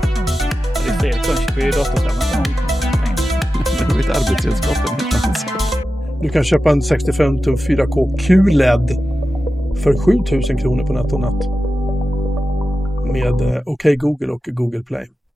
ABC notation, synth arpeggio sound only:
X:1
M:4/4
L:1/16
Q:1/4=124
K:Bm
V:1 name="Synth arpeggio sound"
B z e f g B e f g z B e f g B e | =c z e g =c' c e g c' z c e g c' c e | =c z e g =c' c e g c' z e' g e c' c' c | z2 c d f B c d f z B c d f B c |
B z c d f B c d f z B c d f B c | B z d g b B d g b z B d g b B d | B z d g b B d g b z ^e' d' B b b B |]